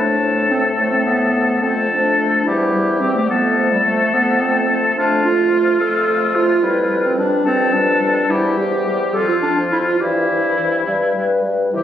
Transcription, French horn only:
0.00 0.19 A3 soft
0.20 0.48 A3 soft
0.49 0.76 A3 soft
0.77 1.04 A3 soft
1.06 1.33 A3 soft
1.34 1.61 A3 soft
1.62 1.89 A3 soft
1.90 2.17 A3 soft
2.19 2.46 A3 soft
2.46 2.73 G3 soft
2.74 3.01 G3 soft
3.02 3.29 G3 soft
3.30 3.57 A3 soft
3.59 3.86 A3 soft
3.86 4.13 A3 soft
4.15 4.41 A3 soft
4.42 4.69 A3 soft
4.69 4.96 A3 soft
4.97 5.24 A3 medium
5.25 5.52 A3 soft
5.53 5.79 A3 soft
5.80 6.07 A3 soft
6.09 6.34 A3 soft
6.35 6.62 A3 soft
6.63 6.90 G3 medium
6.90 7.16 G3 soft
7.17 7.45 G3 medium
7.46 7.73 G3 soft
7.73 8.01 G3 soft
8.02 8.29 G3 soft
8.30 8.58 G3 medium
8.59 8.86 G3 soft
8.87 9.14 G3 soft
9.15 9.43 F3 soft
9.43 9.72 F3 soft
9.73 10.01 F3 soft
10.02 10.30 E3 soft
10.30 10.58 E3 soft
10.59 10.87 E3 soft
10.87 11.16 G3 soft
11.16 11.44 G3 soft
11.45 11.73 G3 soft
11.73 11.84 E4 medium

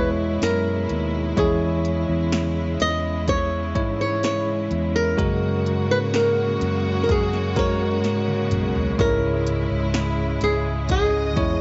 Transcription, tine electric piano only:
0.00 1.30 G#3 medium
0.00 1.30 E4 medium
0.00 1.30 C#5 medium
1.37 2.76 E3 soft
1.37 3.18 G#3 medium
1.37 3.18 E4 medium
1.37 3.19 C#5 medium
3.75 5.11 G#3 medium
3.75 5.11 E4 medium
3.75 5.11 C#5 medium
5.17 6.57 C#3 soft
5.17 6.99 G#3 medium
5.17 6.99 F#4 medium
5.17 6.99 A#4 medium
7.56 8.92 G#3 medium
7.56 8.92 F#4 medium
7.56 8.92 A#4 medium
8.98 10.38 G#2 medium
8.98 10.80 G#3 medium
8.98 10.80 E4 medium
8.98 10.80 C#5 medium
11.36 11.60 G#3 medium
11.36 11.60 E4 medium
11.36 11.60 C#5 medium

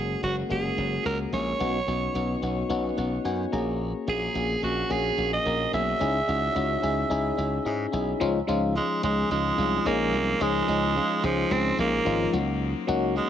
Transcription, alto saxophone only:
0.00 0.19 G#4 medium
0.24 0.36 F#4 medium
0.51 1.02 G#4 medium
1.06 1.18 A#4 loud
1.34 2.39 C#5 loud
4.09 4.60 G#4 medium
4.64 4.93 F#4 medium
4.92 5.32 G#4 medium
5.33 5.71 D#5 loud
5.74 7.62 E5 loud
8.77 9.02 G#3 medium
9.04 9.29 G#3 medium
9.31 9.88 G#3 medium
9.87 10.43 A#3 loud
10.42 11.26 G#3 loud
11.25 11.54 F3 loud
11.52 11.79 C4 loud
11.80 12.30 A#3 loud
13.17 13.29 G#3 medium

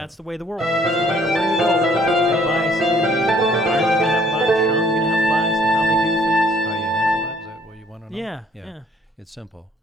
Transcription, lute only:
0.60 0.83 E3 medium
0.84 1.08 F3 medium
1.08 1.58 G3 medium
1.59 1.83 F3 medium
1.81 1.94 E3 medium
1.94 2.07 G3 medium
2.07 2.32 F3 medium
2.32 2.55 E3 medium
2.56 2.81 E3 medium
2.79 3.02 F3 medium
3.03 3.28 G3 medium
3.28 3.37 A3 medium
3.38 3.53 A3 medium
3.38 3.41 B3 medium
3.53 3.65 G3 medium
3.65 3.73 F3 medium
3.74 3.81 F3 medium
3.82 4.01 F3 medium
4.00 4.34 A3 medium
4.41 4.48 B3 medium
4.48 7.85 A3 medium

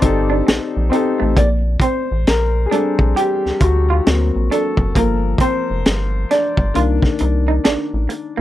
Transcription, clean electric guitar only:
0.02 muted clean electric guitar stroke soft
0.30 0.43 D4 medium
0.47 muted clean electric guitar stroke soft
0.92 1.14 C4 medium
1.20 1.33 A3 medium
1.37 1.58 A#3 medium
1.82 2.03 C4 medium
2.71 2.93 D4 medium
3.16 3.38 G4 medium
3.62 muted clean electric guitar stroke soft
3.90 4.03 F4 medium
4.51 4.73 D4 medium
4.97 5.18 A#3 medium
5.41 5.62 C4 medium
6.31 6.52 D4 medium
6.76 6.97 F4 medium
7.21 muted clean electric guitar stroke soft
7.48 7.61 D#4 medium
7.64 7.86 D4 medium
8.09 muted clean electric guitar stroke soft
8.37 8.40 A#3 medium

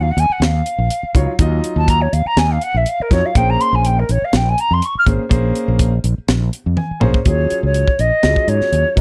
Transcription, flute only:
0.02 0.12 F5 medium
0.11 0.21 F#5 medium
0.19 0.33 G#5 loud
0.32 0.45 F#5 medium
0.43 1.40 F5 medium
1.77 1.90 A5 medium
1.89 2.03 A#5 loud
2.01 2.14 C#5 medium
2.13 2.28 F5 medium
2.26 2.40 A#5 medium
2.38 2.53 G#5 medium
2.51 2.65 F5 medium
2.63 2.78 F#5 loud
2.77 2.90 E5 medium
2.89 3.03 F5 loud
3.02 3.14 A#4 medium
3.13 3.27 C#5 medium
3.25 3.38 F5 medium
3.37 3.51 G5 loud
3.50 3.62 A#5 medium
3.61 3.76 C6 loud
3.75 3.87 G#5 medium
3.86 4.01 G5 medium
3.99 4.12 A#4 medium
4.11 4.26 C#5 medium
4.24 4.38 F5 medium
4.36 4.50 G5 medium
4.49 4.61 G#5 medium
4.60 4.75 A#5 medium
4.73 4.86 C6 medium
4.85 4.96 C#6 medium
4.98 5.04 F6 loud
7.27 7.61 C#5 medium
7.65 8.01 C#5 medium
8.00 8.50 D#5 medium
8.48 8.97 C#5 medium

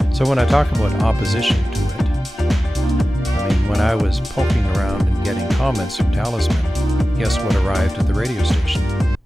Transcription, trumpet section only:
0.75 0.95 A#4 loud
1.00 1.50 C5 loud
3.25 3.45 G4 medium
3.50 3.70 A#4 loud
4.39 4.81 F4 loud
7.25 7.45 G4 medium
7.50 7.70 A#4 loud
8.75 8.95 A#4 medium
9.00 9.15 C5 medium

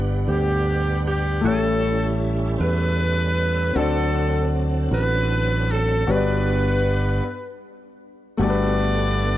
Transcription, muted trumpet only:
0.30 1.03 G4 medium
1.10 1.48 G4 medium
1.47 2.23 A4 medium
2.59 3.78 B4 loud
3.76 4.54 A4 medium
4.93 5.73 B4 medium
5.71 6.13 A4 medium
6.11 7.64 B4 medium
8.43 9.37 D5 loud

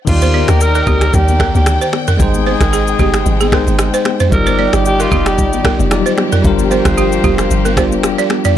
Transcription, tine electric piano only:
0.05 2.15 D#3 medium
0.05 2.15 D#4 medium
0.05 0.15 F4 soft
0.10 2.17 D5 medium
0.15 2.19 G4 medium
2.17 3.49 G#3 medium
2.17 3.49 D#4 medium
2.17 3.50 G5 medium
2.22 3.51 C5 medium
3.51 4.32 G#3 medium
3.51 4.30 D#4 medium
3.51 4.33 C5 medium
3.51 4.32 G5 medium
4.30 5.87 G3 medium
4.30 5.88 D#4 medium
4.30 5.89 F4 medium
4.35 5.90 D5 medium
5.90 5.98 F#3 medium
5.90 6.44 D#4 medium
5.90 6.44 F4 medium
5.90 6.45 D5 medium
5.97 6.41 G3 medium
6.42 7.73 G3 medium
6.42 7.74 D4 medium
6.42 7.75 F4 medium
6.47 7.76 A#4 medium
7.76 8.56 G3 medium
7.76 8.57 D4 medium
7.76 8.57 F4 medium
7.76 8.56 G4 medium

